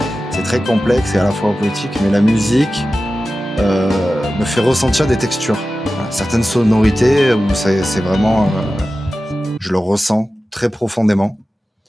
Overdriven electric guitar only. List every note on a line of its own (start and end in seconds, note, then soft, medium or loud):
0.02 0.33 D3 medium
0.02 0.34 A3 medium
0.02 0.34 C4 medium
0.02 0.34 F#4 medium
0.34 0.65 D3 medium
0.34 0.65 A3 medium
0.34 0.64 C4 medium
0.34 0.64 F#4 medium
0.65 0.96 D3 medium
0.65 0.97 A3 medium
0.65 0.98 C4 medium
0.65 0.98 F#4 medium
0.97 1.30 D3 medium
0.97 1.30 G3 medium
0.97 1.30 B3 medium
0.97 1.29 D4 medium
1.30 1.61 D3 medium
1.30 1.62 G3 medium
1.30 1.62 B3 medium
1.30 1.62 D4 medium
1.62 1.95 D3 medium
1.62 1.95 G3 medium
1.62 1.94 B3 medium
1.62 1.93 D4 medium
1.94 2.26 D3 medium
1.94 2.27 G3 medium
1.94 2.28 B3 medium
1.94 2.28 D4 medium
2.27 2.60 D3 medium
2.27 2.59 G3 medium
2.27 2.59 B3 medium
2.27 2.58 D4 medium
2.60 2.91 D3 medium
2.60 2.92 G3 medium
2.60 2.92 B3 medium
2.60 2.92 D4 medium
2.92 3.24 D3 medium
2.92 3.24 F3 medium
2.92 3.24 A#3 medium
2.92 3.23 D4 medium
3.25 3.57 D3 medium
3.25 3.57 F3 medium
3.25 3.57 A#3 medium
3.25 3.58 D4 medium
3.58 3.91 D3 medium
3.58 3.91 F3 medium
3.58 3.90 A#3 medium
3.58 3.90 D4 medium
3.91 4.21 D3 medium
3.91 4.22 F3 medium
3.91 4.22 A#3 medium
3.91 4.23 D4 medium
4.23 4.55 D3 medium
4.23 4.54 F3 medium
4.23 4.54 A#3 medium
4.23 4.53 D4 medium
4.54 4.89 D3 medium
4.54 4.88 F3 medium
4.54 4.88 A#3 medium
4.54 4.88 D4 medium
4.89 5.21 C3 medium
4.89 5.21 G3 medium
4.89 5.21 C4 medium
4.89 5.20 E4 medium
5.22 5.52 C3 medium
5.22 5.53 G3 medium
5.22 5.53 C4 medium
5.22 5.54 E4 medium
5.54 5.86 C3 medium
5.54 5.87 G3 medium
5.54 5.87 C4 medium
5.54 5.87 E4 medium
5.88 6.18 C3 medium
5.88 6.18 G3 medium
5.88 6.18 C4 medium
5.88 6.18 E4 medium
6.19 6.52 C3 medium
6.19 6.52 G3 medium
6.19 6.52 C4 medium
6.19 6.51 E4 medium
6.52 6.84 C3 medium
6.52 6.83 G3 medium
6.52 6.85 C4 medium
6.52 6.85 E4 medium
6.84 7.17 D3 medium
6.84 7.17 G3 medium
6.84 7.16 B3 medium
6.84 7.15 D4 medium
7.17 7.49 D3 medium
7.17 7.49 G3 medium
7.17 7.49 B3 medium
7.17 7.49 D4 medium
7.50 7.82 D3 medium
7.50 7.82 G3 medium
7.50 7.81 B3 medium
7.50 7.81 D4 medium
7.82 8.14 D3 medium
7.82 8.15 G3 medium
7.82 8.15 B3 medium
7.82 8.15 D4 medium
8.15 8.48 D3 medium
8.15 8.47 G3 medium
8.15 8.48 B3 medium
8.15 8.47 D4 medium
8.48 8.81 D3 medium
8.48 8.81 G3 medium
8.48 8.81 B3 medium
8.48 8.80 D4 medium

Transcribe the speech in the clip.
c'est très complexe et à la fois poétique mais la musique euh, me fait ressentir des textures. Voilà, certaines sonorités où c'est vraiment euh, je le ressens très profondément